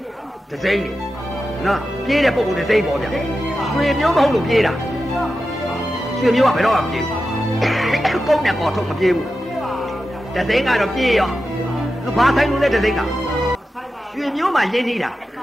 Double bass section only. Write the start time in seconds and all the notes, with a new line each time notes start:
0.56 C2
1.18 C2
1.78 B1
2.38 D2
2.98 C2
3.59 D2
4.18 E1
4.78 C2
5.37 F1
5.96 B1
6.56 E1
7.17 A1
7.76 D2
8.38 G1
9.01 C2
10.25 C2
10.85 C2
11.46 B1
12.06 B1
12.66 C2
13.25 D2